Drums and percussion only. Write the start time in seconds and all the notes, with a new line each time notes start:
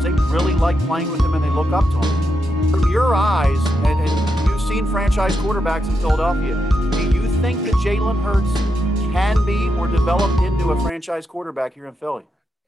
0.18 kick, closed hi-hat, open hi-hat
0.28 closed hi-hat
0.39 snare
0.58 kick, closed hi-hat
0.79 closed hi-hat
0.99 closed hi-hat
1.04 closed hi-hat
1.09 closed hi-hat
1.14 closed hi-hat
1.19 kick, closed hi-hat
1.81 kick, closed hi-hat
1.91 closed hi-hat
2.02 snare
2.22 closed hi-hat
2.42 closed hi-hat
2.62 closed hi-hat
2.68 closed hi-hat
2.73 closed hi-hat
2.78 closed hi-hat
2.83 kick, closed hi-hat
3.44 kick, closed hi-hat
3.54 closed hi-hat
3.65 snare
3.85 kick, closed hi-hat
4.06 snare
4.16 snare
4.27 snare
4.37 snare
4.46 kick, closed hi-hat
5.07 kick, closed hi-hat
5.18 closed hi-hat
5.29 snare
5.48 closed hi-hat
5.69 closed hi-hat
5.89 closed hi-hat
5.94 closed hi-hat
5.99 closed hi-hat
6.04 closed hi-hat
6.10 kick, closed hi-hat
6.71 kick, closed hi-hat
6.81 closed hi-hat
6.92 snare
7.11 kick, closed hi-hat
7.32 closed hi-hat
7.52 closed hi-hat
7.58 closed hi-hat
7.63 closed hi-hat
7.68 closed hi-hat
7.73 kick, closed hi-hat
8.34 kick, closed hi-hat
8.44 closed hi-hat
8.55 snare
8.75 closed hi-hat
8.95 closed hi-hat
9.16 closed hi-hat
9.21 closed hi-hat
9.26 closed hi-hat
9.31 closed hi-hat
9.36 kick, closed hi-hat
9.97 kick, closed hi-hat
10.08 closed hi-hat
10.19 snare
10.38 kick, closed hi-hat
10.59 closed hi-hat
10.79 closed hi-hat
10.84 closed hi-hat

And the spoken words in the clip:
They really like playing with him and they look up to him from your eyes, and, and you've seen franchise quarterbacks in Philadelphia, do you think that Jalen Hurts can be or develop into a franchise quarterback here in Philly?